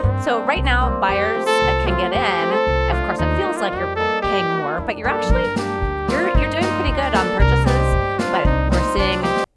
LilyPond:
<<
  \new Staff \with { instrumentName = "Cornet" } { \time 2/4 \key g \minor \tempo 4 = 114 c'4. r8 | g'8. a'8. f'8 | g'8. a'8. f'8 | ees'8. f'16 g'8 a'8 |
g'4. a'8 | bes'8 g'4 f'8 | ees'8 ees'8 d'8 a'8 | bes'8 g'4 f'8 |
ees'8 ees'8 d'8 g'8 | }
  \new Staff \with { instrumentName = "Hammered dulcimer" } { \time 2/4 \key g \minor r8 <g bes d'>16 r8. <g bes c'>16 r16 | r8 <f a c'>16 r8. <f a c'>16 r16 | r8 <f a c'>16 r8. <f a d'>16 r16 | r8 <g bes ees'>16 r8. <g bes ees'>16 r16 |
r8 <g bes d'>16 r8. <g bes d'>16 r16 | r8 <g bes d'>16 r8. <g bes c'>16 r16 | r8 <g bes f'>16 r8. <g bes d'>16 r16 | r8 <g c' ees'>16 r8. <g c' d'>16 r16 |
r8 <g c' f'>16 r8. <g c' ees'>16 r16 | }
  \new Staff \with { instrumentName = "Upright bass" } { \clef bass \time 2/4 \key g \minor g,8 r8 c,4 | f,8 r8 c,4 | f,8 r8 c,4 | ees,8 r8 f,4 |
g,8 r8 f,8 g,8 | g,4 d,4 | g,4 d,4 | c,4 g,4 |
c,4 c,4 | }
  \new DrumStaff \with { instrumentName = "Drums" } \drummode { \time 2/4 r4 r4 | r4 r4 | r4 r4 | r4 r4 |
r4 r4 | bd16 sn16 sn8 bd8 sn8 | bd8 sn8 bd16 sn16 sn8 | bd8 sn8 bd8 sn8 |
bd8 sn8 <bd sn>16 sn16 sn16 sn16 | }
>>